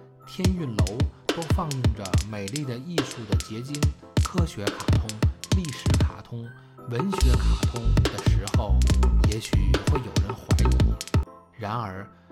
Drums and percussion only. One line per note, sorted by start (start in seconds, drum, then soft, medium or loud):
0.45 kick loud
0.45 closed hi-hat medium
0.79 kick loud
0.79 closed hi-hat soft
0.87 closed hi-hat medium
1.00 kick medium
1.29 snare loud
1.29 closed hi-hat medium
1.42 closed hi-hat soft
1.50 kick loud
1.71 closed hi-hat medium
1.84 kick loud
2.06 closed hi-hat medium
2.14 kick loud
2.14 closed hi-hat soft
2.18 closed hi-hat soft
2.21 closed hi-hat medium
2.48 closed hi-hat soft
2.56 closed hi-hat medium
2.98 snare loud
2.98 closed hi-hat medium
3.11 closed hi-hat soft
3.32 kick medium
3.40 closed hi-hat medium
3.75 closed hi-hat medium
3.83 kick loud
3.83 closed hi-hat medium
4.17 kick loud
4.17 closed hi-hat soft
4.19 closed hi-hat soft
4.21 closed hi-hat soft
4.23 closed hi-hat soft
4.25 closed hi-hat medium
4.38 kick medium
4.67 snare loud
4.67 closed hi-hat medium
4.80 closed hi-hat soft
4.88 kick loud
4.93 kick medium
4.95 kick medium
5.09 closed hi-hat medium
5.23 kick loud
5.44 closed hi-hat medium
5.52 kick loud
5.52 closed hi-hat medium
5.65 closed hi-hat soft
5.69 closed hi-hat soft
5.73 closed hi-hat soft
5.79 closed hi-hat soft
5.86 kick medium
5.86 closed hi-hat soft
5.90 kick medium
5.90 closed hi-hat medium
5.94 kick medium
6.00 kick loud
6.99 cross-stick medium
7.13 cross-stick soft
7.18 cross-stick medium
7.18 closed hi-hat medium
7.18 crash medium
7.34 kick loud
7.34 cross-stick medium
7.34 closed hi-hat soft
7.63 kick loud
7.63 closed hi-hat medium
7.76 cross-stick soft
7.76 closed hi-hat soft
7.97 kick loud
8.05 snare loud
8.05 closed hi-hat medium
8.18 cross-stick medium
8.18 closed hi-hat medium
8.26 kick loud
8.47 closed hi-hat medium
8.54 kick loud
8.82 closed hi-hat soft
8.87 kick loud
8.87 closed hi-hat soft
8.90 closed hi-hat medium
8.94 closed hi-hat soft
9.03 cross-stick medium
9.03 closed hi-hat soft
9.24 kick loud
9.32 closed hi-hat medium
9.45 closed hi-hat soft
9.53 kick loud
9.74 snare loud
9.87 kick loud
9.87 closed hi-hat medium
9.95 cross-stick medium
10.16 kick loud
10.16 closed hi-hat medium
10.29 cross-stick soft
10.51 kick loud
10.51 cross-stick soft
10.51 closed hi-hat medium
10.59 closed hi-hat medium
10.65 cross-stick medium
10.72 closed hi-hat soft
10.80 kick loud
11.01 closed hi-hat medium
11.07 closed hi-hat soft
11.14 kick loud
11.14 cross-stick soft
11.16 cross-stick soft
11.18 cross-stick soft
11.20 cross-stick soft